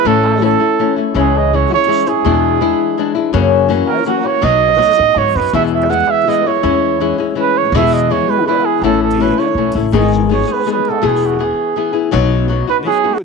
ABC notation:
X:1
M:3/4
L:1/16
Q:1/4=164
K:E
V:1 name="Trumpet"
A4 A6 z2 | G2 d2 c2 c4 G2- | G8- G2 z2 | z6 ^A2 F2 c2 |
d8 c2 B2 | e2 e2 f2 e2 d2 c2- | c6 z2 B2 c2 | e2 d2 c2 B2 B2 G2 |
A2 A2 B2 c4 z2 | d2 z2 c2 B2 B2 A2 | G2 F2 G6 z2 | z6 B2 G3 F |]
V:2 name="Nylon-string guitar"
[A,,E,A,CE]4 [E,A,CE]2 [A,CE]2 [E,A,CE]2 [A,CE]2 | [C,E,G,CE]4 [E,G,CE]2 [G,CE]2 [E,G,CE]2 [G,CE]2 | [E,,B,,E,G,=DE]4 [E,G,DE]4 [E,G,DE]2 [E,G,DE]2 | [F,,C,E,^A,CF]4 [E,A,CF]4 [E,A,CF]2 [E,A,CF]2 |
[B,,F,B,DF]4 [F,B,DF]2 [B,DF]2 [F,B,DF]4 | [E,,B,,E,G,B,E]4 [E,G,B,E]4 [E,G,B,E]2 [E,G,B,E]2 | [E,G,CE]4 [E,G,CE]2 [G,CE]2 [E,G,CE]4 | [E,,B,,E,G,B,E]4 [E,G,B,E]4 [E,G,B,E]4 |
[A,,E,A,CE]4 [E,A,CE]2 [A,CE]2 [E,A,CE]2 [A,CE]2 | [G,,D,G,B,DG]4 [G,B,DG]2 [G,B,DG]2 [G,B,DG]4 | [E,,B,,E,B,EG]4 [E,B,EG]4 [E,B,EG]2 [E,B,EG]2 | [B,,F,B,DF]4 [F,B,DF]2 [B,DF]2 [F,B,DF]2 [B,DF]2 |]
V:3 name="Upright bass" clef=bass
A,,,8 z4 | C,,8 z4 | E,,8 z4 | F,,8 z4 |
B,,,6 A,,2 G,,2 F,,2 | E,,8 z4 | E,,8 z4 | E,,8 z4 |
A,,,8 B,,,2 A,,,2 | G,,,8 z4 | E,,,8 z4 | B,,,8 z4 |]